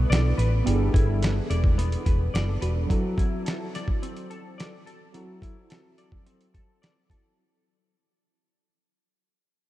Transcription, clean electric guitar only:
Already playing: G3 B3 E4 B4
0.10 D5
0.38 B4
0.66 G3
0.94 E4
1.22 B4
1.50 D5
1.78 B3
2.05 B4
2.34 D5
2.62 B4
2.90 F#3
3.18 E4
3.46 A4
3.75 D5
4.02 C4
4.30 A4
4.58 D5
4.86 A4
5.14 F#3
5.42 E4
5.70 A4
5.98 D5
6.27 C4
6.54 A4
6.82 D5
7.11 A4

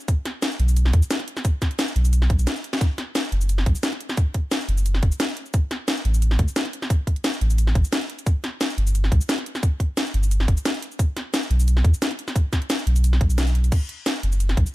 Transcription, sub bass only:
0.60 B1
0.94 E2
1.96 B1
2.30 B1
3.32 F#1
3.66 B1
4.69 F#1
5.03 F#1
6.05 A1
6.39 D2
7.41 A1
7.75 A1
8.78 G1
9.12 C2
10.14 G1
10.48 G1
11.50 B1
11.85 E2
12.87 B1
13.21 B1
14.23 F#1
14.57 B1

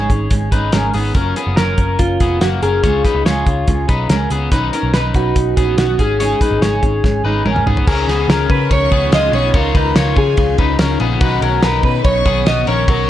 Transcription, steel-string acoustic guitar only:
Already playing: G#2 C#3 G#3 C#4
0.10 G#3 C#4 D#4 G#4
0.30 G#3 C#4 D#4 G#4
0.51 G#3 C#4 D#4 G#4
0.73 G#2 C#3 G#3 C#4 D#4 G#4
0.94 G#3 C#4 D#4 G#4
1.15 F#3 C#4 F4 A#4
1.37 C#4 F4 A#4
1.57 F#3 C#4 F4 A#4
1.79 C#4 F4 A#4
1.99 F#3 C#4 F4 A#4
2.20 C#4 F4 A#4
2.41 F#3 C#4 F4 A#4
2.63 C#4 F4 A#4
2.84 C#3 G#3 C#4 F4 G#4
3.05 C#4 F4 G#4
3.25 C#3 G#3 C#4 F4 G#4
3.46 C#4 F4 G#4
3.68 G#3 C#4 F4 G#4
3.88 C#4 F4 G#4
4.10 C#3 G#3 C#4 F4 G#4
4.32 C#4 F4 G#4
4.51 B2 D#3 F#3 C#4 D#4 B4
4.73 F#3 C#4 D#4 B4
4.94 B2 D#3 F#3 C#4 D#4 B4
5.15 F#3 C#4 D#4 B4
5.35 F#3 C#4 D#4 B4
5.57 F#3 C#4 D#4 B4
5.77 B2 D#3 F#3 C#4 D#4 B4
5.99 G#3 C#4 D#4 G#4
6.20 G#2 C#3 G#3 C#4 D#4 G#4
6.41 G#3 C#4 D#4 G#4
6.62 G#2 C#3 G#3 C#4 D#4 G#4
6.83 G#3 C#4 D#4 G#4
7.03 G#3 C#4 D#4 G#4
7.25 G#3 C#4 D#4 G#4
7.45 G#2 C#3 G#3 C#4 D#4 G#4
7.66 G#3 C#4 D#4 G#4

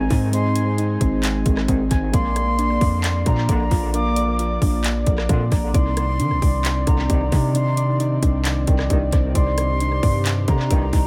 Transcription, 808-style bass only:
0.11 G#2
1.01 G#1
1.46 G#1
1.68 G#1
1.91 G#1
2.14 A#1
2.81 F2
3.26 A#2
3.49 A#1
3.71 A#1
4.62 A#1
5.07 A#1
5.29 A#2
5.52 A#1
5.74 C2
6.20 D#3
6.31 C2
6.42 C2
6.87 C2
7.10 C2
7.32 C3
8.23 C2
8.68 C2
8.90 C2
9.13 C2
9.35 C2
10.03 G2
10.48 C3
10.71 C2
10.93 C2

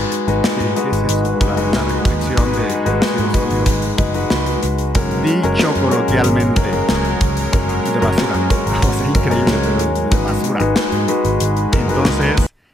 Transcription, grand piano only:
Already playing: G#3 D#4 F#4 B4
0.27 G#3 D#4 F#4 B4
0.76 G#3 D#4 F#4 B4
1.40 G#3 D#4 F#4 B4
1.56 G#3 D#4 F#4 B4
2.37 G#3 D#4 F#4 B4
2.85 G#3 D#4 F#4 B4
3.33 G#3 D#4 F#4 B4
3.98 G#3 D#4 F#4 B4 D#5
4.14 G#3 D#4 F#4 B4 F#5
4.30 B5
4.95 G#3 C#4 F#4 A#4
5.43 G#3 C#4 F#4 A#4
5.91 G#3 C#4 F#4 A#4
6.56 G#3 C#4 F#4 A#4
6.72 G#3 C#4 F#4 A#4
7.52 G#3 C#4 F#4 A#4
8.01 G#3 C#4 F#4 A#4
8.49 G#3 C#4 F#4 A#4 C#6
8.66 A#5
8.82 F#5
9.14 G#3 C#4 F#4 A#4
9.30 G#3 C#4 F#4 A#4
9.47 C#5
10.11 G#3 D#4 F#4 B4
10.59 G#3 D#4 F#4 B4
11.08 G#3 D#4 F#4 B4
11.72 G#3 D#4 F#4 A#4
11.88 G#3 D#4 F#4 B4

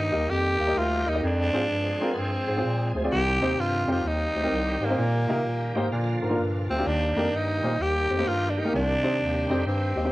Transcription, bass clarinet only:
0.13 D#2
0.29 F2
0.59 D#2
0.76 D2
1.06 D#2
1.23 F2
1.53 G#2
1.69 G2
2.16 G2
2.48 G#2
2.64 A#2
2.94 D2
3.11 C2
3.41 D#2
3.57 G2
3.86 F2
4.03 D#2
4.34 D2
4.49 C2
4.80 G#2
4.98 A#2
5.28 C3
5.46 A#2
5.75 G#2
5.92 A#2
6.22 G#2
6.39 G2
6.70 D2
6.86 D#2
7.15 F2
7.31 G2
7.62 A#2
7.80 D#2
8.10 F2
8.26 G2
8.73 C2
9.20 D#2
9.49 F2
9.66 G2
9.96 D#2

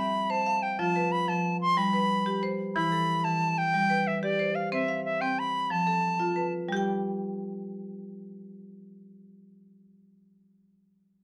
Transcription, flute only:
0.00 B5
0.30 A5
0.62 G5
0.79 A5
1.12 B5
1.29 A5
1.61 C6
1.77 B5
2.75 B5
3.24 A5
3.58 G5
4.07 E5
4.23 D5
4.55 F5
4.73 E5
5.05 E5
5.21 G5
5.39 B5
5.71 A5

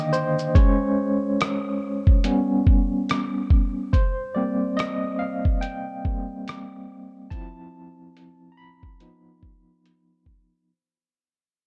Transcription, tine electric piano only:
Already playing: D3 D#3 A#3 D4 D#5 F5 G5
0.13 C5
0.55 G#3 C#4 C5 C#5
2.24 G3 B3 C#4
3.93 C5
4.35 G3 A#3 C4 D5
4.77 D#5
5.19 F5
5.61 G5
6.05 G3 A#3 C4
7.30 F3 C4 E4 A5
8.52 A#5
8.57 B5
9.01 F3 B3 D#4

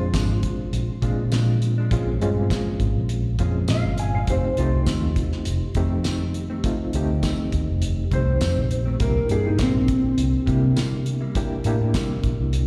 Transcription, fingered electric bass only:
Already playing: F2
0.14 G#1
0.59 muted fingered electric bass stroke
0.73 A#1
1.02 A#2
1.91 A#1
2.22 G2
2.80 G#1
2.96 A#1
3.38 F2
3.69 A#2
3.85 G1
4.28 F1
4.58 C2
5.33 muted fingered electric bass stroke
5.47 F1
5.75 F2
6.94 D2
7.52 D#2
7.69 F1
8.11 C2
8.41 F2
8.57 A#1
9.00 C2
9.30 G2
9.59 A#1
10.04 muted fingered electric bass stroke
10.18 C2
10.48 C3
11.65 A2
12.24 A#1
12.39 C2

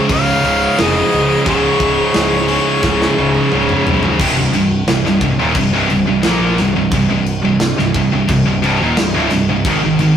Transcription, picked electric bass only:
0.10 C#1
0.45 C#1
0.80 F1
1.14 C#1
1.46 C#1
1.80 C#1
2.16 C#1
2.83 C#1
3.19 C#1
3.53 C#1
3.87 B1
4.19 C1
4.37 C1
4.53 C1
4.87 C1
5.05 C1
5.21 C1
5.38 D#1
5.55 C1
5.73 C1
5.91 C1
6.07 C1
6.24 A#1
6.58 C1
6.75 C1
6.92 C1
7.10 C1
7.44 C1
7.79 C1
7.94 C1
8.13 C1
8.29 C1
8.46 C1
8.64 C1
8.82 D#1
8.98 C1
9.15 D1
9.31 C1
9.49 C1
9.65 G#1
9.83 G#1
9.99 G#1

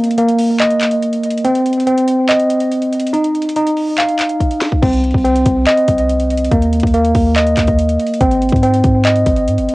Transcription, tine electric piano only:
Already playing: A#3
0.18 A#3
0.60 D#5
1.45 C4
1.87 C4
2.29 D#5
3.13 D#4
3.56 D#4
3.98 F5
4.82 C4
5.25 C4
5.67 D#5
6.52 A#3
6.94 A#3
7.36 D#5
8.21 C4
8.63 C4
9.05 D#5

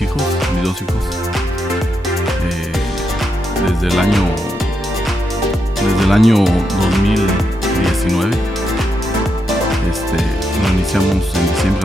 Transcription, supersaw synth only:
0.19 C4 F4 G4
0.42 C4 F4 C5
0.88 C4 F4 A4
1.35 C4 F4 G4
1.70 C4 F4 A4
1.81 C4 F4 A4
2.05 C4 F4 G4
2.28 C4 F4 C5
2.74 A#3 D4 G4
3.21 A#3 D4 F4
3.56 A#3 D4 G4
3.67 D4 G4
3.91 A#3 D4 F4
4.14 A#3 D4 A4
4.61 A#3 D4 G4
5.07 A#3 D4 F4
5.42 A#3 D4 G4
5.54 A#3 D4 G4
5.77 A#3 D4 F4
6.00 A#3 D4 A4
6.47 G3 A3 C4 E4 A4
6.93 G3 A3 C4 E4 G4
7.28 G3 A3 C4 E4 A4
7.40 G3 A3 C4 E4 A4
7.63 G3 A3 C4 E4 G4
7.86 G3 A3 C4 E4 C5
8.33 G3 A3 C4 E4 A4
8.79 G3 A3 C4 E4 G4
9.14 G3 A3 C4 E4 A4
9.26 G3 A3 C4 E4 A4
9.49 G3 A3 C4 E4 D5
9.61 G3 A3 C4 E4 C5
10.19 D4 F4 A4
10.65 D4 F4 G4
11.00 D4 F4 A4
11.12 D4 F4 A4
11.35 D4 F4 G4
11.58 D4 F4 C5

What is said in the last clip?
hijos, mis dos hijos, desde el año desde el año 2000 19. Este, lo iniciamos en diciembre